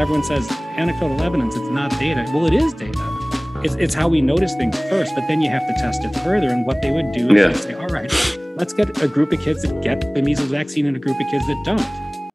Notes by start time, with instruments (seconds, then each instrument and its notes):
Already playing: tine electric piano E3 E4 G4 B4 C#5, string machine A3 C#4 G4, flute B5
0.00 kick
0.14 fingered electric bass E1, closed hi-hat
0.36 kick, snare
0.48 flute A5, snare, clap, closed hi-hat
0.85 fingered electric bass A#1, open hi-hat
1.18 fingered electric bass B1, tine electric piano B2 B3 D#4 A4 C#5, string machine A3 D#4, flute B5, kick, closed hi-hat
1.55 closed hi-hat
1.77 flute G#5
1.91 fingered electric bass A1, snare, clap, closed hi-hat
2.26 flute A5, closed hi-hat
2.48 fingered electric bass C#2, kick
2.60 flute B5, kick, closed hi-hat
2.85 fingered electric bass B1
2.94 fingered electric bass A1, flute C#6, kick, snare, closed hi-hat
3.20 fingered electric bass B1, snare
3.31 snare, clap, closed hi-hat
3.55 fingered electric bass C#2
3.66 fingered electric bass C2, tine electric piano B2 B3 D#4 A4 C#5, closed hi-hat
3.89 kick
4.00 fingered electric bass C#2, tine electric piano C#3 C#4 D#4 E4 B4, kick, closed hi-hat
4.37 flute F#5, kick, closed hi-hat
4.61 fingered electric bass D#2, closed hi-hat
4.73 flute D#5, snare, clap, closed hi-hat
5.08 flute G#5, closed hi-hat
5.31 closed hi-hat
5.43 flute F#5, closed hi-hat
5.76 fingered electric bass C#2, tine electric piano C#3 C#4 D#4 E4 B4, kick, closed hi-hat
5.80 snare
6.01 flute G#5, snare, closed hi-hat
6.13 fingered electric bass B1, flute F#5, snare, clap, closed hi-hat
6.49 closed hi-hat
6.71 fingered electric bass F1, flute E5, kick
6.83 fingered electric bass F#1, tine electric piano F#3 C#4 E4 G#5, kick, closed hi-hat
6.87 tine electric piano A4
7.16 flute D5, closed hi-hat
7.21 flute D#5
7.42 fingered electric bass G#1, closed hi-hat
7.55 flute C#5, snare, clap, closed hi-hat
7.89 kick, closed hi-hat
8.12 flute B4, kick
8.24 kick, closed hi-hat
8.59 closed hi-hat
8.65 flute A4
8.83 kick, closed hi-hat
8.95 flute A4, snare, clap, closed hi-hat
9.31 fingered electric bass F1, open hi-hat
9.54 flute C#5, closed hi-hat
9.65 fingered electric bass F#1, tine electric piano F#3 C#4 E4 F#4 G#4, flute E5, kick, closed hi-hat
9.70 tine electric piano A4
9.76 tine electric piano A#4
10.01 kick, closed hi-hat
10.25 fingered electric bass A#1, closed hi-hat
10.38 snare, clap, closed hi-hat
10.73 closed hi-hat
11.07 flute G#5, closed hi-hat
11.40 fingered electric bass G#1, flute A#5, kick, snare, closed hi-hat
11.65 flute A#5, closed hi-hat
11.78 fingered electric bass F#1, flute G#5, snare, clap, closed hi-hat
12.13 closed hi-hat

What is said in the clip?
everyone says anecdotal evidence, it's not data. Well, it is data it's it's how we notice things first, but then you have to test it further. And what they would do is yeah. say, all right, let's get a group of kids that get the measles vaccine and a group of kids that don't.